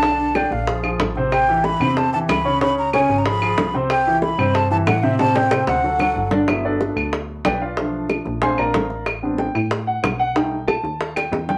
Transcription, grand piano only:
X:1
M:4/4
L:1/8
Q:1/4=186
K:G
V:1 name="Grand piano"
[D,Dd]2 [D,Dd]2 [=F,=F_A] [F,FA]2 [C,Cc]- | [C,Cc] [E,EG]2 [C,Cc]2 [E,EG]2 [^C,^C^c] | [^C,^C^c]2 [C,Cc]2 [^E,^E^G] [E,EG]2 [=C,=C=c]- | [C,Cc] [E,EG]2 [C,Cc]2 [E,EG]2 [C,Cc] |
[C,Cc]2 [C,Cc]2 [F,FA] [F,FA]2 [D,Dd] | [Ee] [DABd]3 z2 [GBdg] [=FBd=f]- | [=FBd=f]2 z2 [cf_ac'] [_Bdf_b]3 | z2 g3 f2 f |
g2 a3 g2 g |]
V:2 name="Grand piano"
z8 | z8 | z8 | z8 |
z8 | [F,A,B,]8 | [=F,A,D]4 [_A,CD]3 z | z [G,B,CD] z6 |
[G,A,^D] z6 z |]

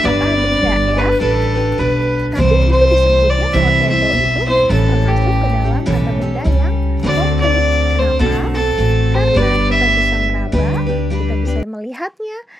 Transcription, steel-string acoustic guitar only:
X:1
M:4/4
L:1/8
Q:"Swing" 1/4=103
K:C
V:1 name="Steel-string acoustic guitar"
[G,DGB]3 [DGB] [G,DGB] [DGB] [G,DGB]2 | [C,E,G,CEc]4 [C,E,G,CEc] [G,CEc] [G,CEc] [G,CEc] | [A,,E,G,^CGA]3 [G,CGA] [A,,E,G,CGA] [G,CGA] [G,CGA]2 | [D,A,C^FA]4 [D,A,CFA] [CFA] [A,CFA]2 |
[G,DGB]4 [G,DGB] [DGB] [G,DGB] [DGB] |]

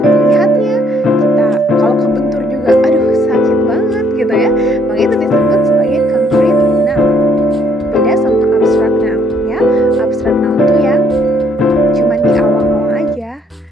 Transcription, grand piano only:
X:1
M:4/4
L:1/8
Q:"Swing 16ths" 1/4=91
K:Dm
V:1 name="Grand piano"
[D,A,EFc]3 [D,A,EFc] z [D,A,EFc]3 | [A,,A,CGc]2 [A,,A,CG=B]3 [A,,A,CGB]2 [A,,A,CGB] | [D,A,EFc]3 [D,A,EFc] z [D,A,EFc]3 | [A,,A,CGc]2 [A,,A,CG=B]3 [A,,A,CGB]2 [A,,A,CGB] |
[D,A,EFc]3 [D,A,EFc] z [D,A,EFc]3 |]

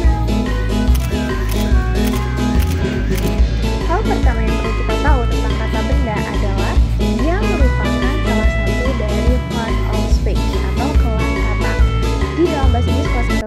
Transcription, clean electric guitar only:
X:1
M:4/4
L:1/8
Q:"Swing" 1/4=143
K:A
V:1 name="Clean electric guitar"
z [G,B,EG] z [G,B,EG] z [G,B,EG] z [G,B,EG] | z [G,B,EG] z [G,B,EG] z [G,B,EG] z [G,B,EG] | z [A,CEA] z [A,CEA] z [A,CEA] z [A,CEA] | z [A,CEA] z [A,CEA] z [A,CEA] z [A,CEA] |
z [G,B,EG] z [G,B,EG] z [G,B,EG] z [G,B,EG] | z [G,B,EG] z [G,B,EG] z [G,B,EG] z [G,B,EG] | z [A,CEA] z [A,CEA] z [A,CEA] z [A,CEA] | z [A,CEA] z [A,CEA] z [A,CEA] z [A,CEA] |]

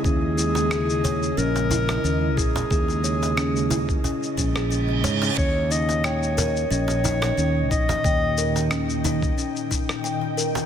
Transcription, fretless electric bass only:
X:1
M:4/4
L:1/8
Q:"Swing 16ths" 1/4=90
K:none
V:1 name="Fretless electric bass" clef=bass
_E,,4 _B,,,2 E,, B,,, | _E,,4 z _B,,,2 _A,, | _E,,4 _B,,,2 E,, B,,, | _E,,4 z4 |]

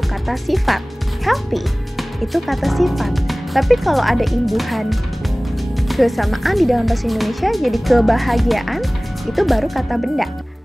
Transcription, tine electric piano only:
X:1
M:4/4
L:1/8
Q:"Swing 16ths" 1/4=92
K:Bbm
V:1 name="Tine electric piano" clef=bass
z8 | [E,F,G,B,D]8 | [D,F,A,B,C]8 | [E,F,G,B,D]8 |]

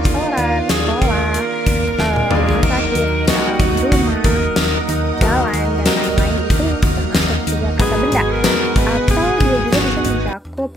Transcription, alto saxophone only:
X:1
M:4/4
L:1/16
Q:"Swing 16ths" 1/4=93
K:Ebm
V:1 name="Alto saxophone"
F4 A2 B8 A2 | B4 G4 G2 B4 z2 | z16 | A3 B3 c2 A4 G3 z |]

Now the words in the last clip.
restoran sekolah uh, rumah sakit um, rumah jalan dan lain-lain itu termasuk juga kata benda atau dia juga bisa mencakup